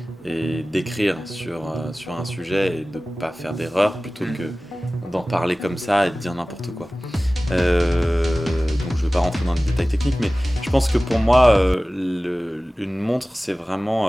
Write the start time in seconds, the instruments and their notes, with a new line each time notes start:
0.08 synth arpeggio sound B2
0.30 synth arpeggio sound B3
0.41 synth arpeggio sound B2
0.52 synth arpeggio sound B2
0.74 synth arpeggio sound D3
0.86 synth arpeggio sound B2
0.96 synth arpeggio sound B2
1.18 synth arpeggio sound B3
1.30 synth arpeggio sound B2
1.40 synth arpeggio sound B2
1.62 synth arpeggio sound D3
1.74 synth arpeggio sound B2
1.84 synth arpeggio sound B2
2.07 synth arpeggio sound B3
2.18 synth arpeggio sound B2
2.29 synth arpeggio sound B2
2.51 synth arpeggio sound D3
2.62 synth arpeggio sound B2
2.73 synth arpeggio sound B2
2.95 synth arpeggio sound B3
3.06 synth arpeggio sound B2
3.17 synth arpeggio sound B2
3.39 synth arpeggio sound D3
3.50 synth arpeggio sound B2
3.61 synth arpeggio sound B2
3.83 synth arpeggio sound B3
3.94 synth arpeggio sound B2
4.05 synth arpeggio sound B2
4.27 synth arpeggio sound D3
4.39 synth arpeggio sound B2
4.49 synth arpeggio sound B2
4.71 synth arpeggio sound B3
4.83 synth arpeggio sound B2
4.93 synth arpeggio sound B2
5.15 synth arpeggio sound D3
5.27 synth arpeggio sound B2
5.37 synth arpeggio sound B2
5.60 synth arpeggio sound B3
5.71 synth arpeggio sound B2
5.82 synth arpeggio sound B2
6.04 synth arpeggio sound D3
6.15 synth arpeggio sound B2
6.26 synth arpeggio sound B2
6.48 synth arpeggio sound G3
6.59 synth arpeggio sound B2
6.70 synth arpeggio sound A2
6.92 synth arpeggio sound B2
7.03 synth arpeggio sound D3
7.14 synth arpeggio sound B2, kick, closed hi-hat, tambourine, impact
7.25 sub bass B1, snare
7.36 sub bass B1, synth arpeggio sound B3, open hi-hat, ride, tambourine
7.47 synth arpeggio sound B2, closed hi-hat
7.58 synth arpeggio sound B2, kick, snare, closed hi-hat, tambourine
7.69 sub bass B1
7.80 sub bass B1, synth arpeggio sound D3, open hi-hat, ride, tambourine
7.91 sub bass B1, synth arpeggio sound B2, closed hi-hat
8.02 synth arpeggio sound B2, kick, closed hi-hat, open hi-hat
8.14 sub bass B1
8.24 sub bass B1, synth arpeggio sound B3, open hi-hat, ride, tambourine
8.36 synth arpeggio sound B2, snare, closed hi-hat
8.46 synth arpeggio sound B2, kick, snare, closed hi-hat, tambourine
8.58 sub bass B1, closed hi-hat
8.68 sub bass B1, synth arpeggio sound D3, open hi-hat, ride, tambourine
8.80 synth arpeggio sound B2, snare, closed hi-hat
8.90 synth arpeggio sound B2, kick, closed hi-hat, tambourine
9.02 sub bass B1, snare
9.12 sub bass B1, synth arpeggio sound B3, open hi-hat, ride, tambourine
9.24 synth arpeggio sound B2, closed hi-hat
9.34 synth arpeggio sound B2, kick, snare, closed hi-hat, tambourine
9.46 sub bass B1, closed hi-hat
9.56 sub bass B1, synth arpeggio sound D3, snare, open hi-hat, ride, tambourine
9.68 sub bass B1, synth arpeggio sound B2, snare, closed hi-hat
9.78 synth arpeggio sound B2, kick, closed hi-hat, tambourine
9.89 sub bass B1, closed hi-hat
10.00 sub bass B1, synth arpeggio sound B3, open hi-hat, ride, tambourine
10.12 synth arpeggio sound B2, closed hi-hat
10.22 synth arpeggio sound B2, kick, snare, closed hi-hat, tambourine
10.34 sub bass B1, snare
10.45 sub bass B1, synth arpeggio sound D3, open hi-hat, ride, tambourine
10.56 synth arpeggio sound B2, closed hi-hat
10.66 synth arpeggio sound B2, kick, closed hi-hat, tambourine
10.78 sub bass B1, snare
10.88 sub bass B1, synth arpeggio sound B3, open hi-hat, ride, tambourine
11.00 synth arpeggio sound B2, closed hi-hat
11.11 synth arpeggio sound B2, kick, snare, closed hi-hat, tambourine
11.22 sub bass B1
11.33 sub bass B1, synth arpeggio sound D3, open hi-hat, ride, tambourine
11.44 sub bass B1, synth arpeggio sound B2, closed hi-hat
11.55 synth arpeggio sound B2, kick, closed hi-hat, open hi-hat
11.66 sub bass B1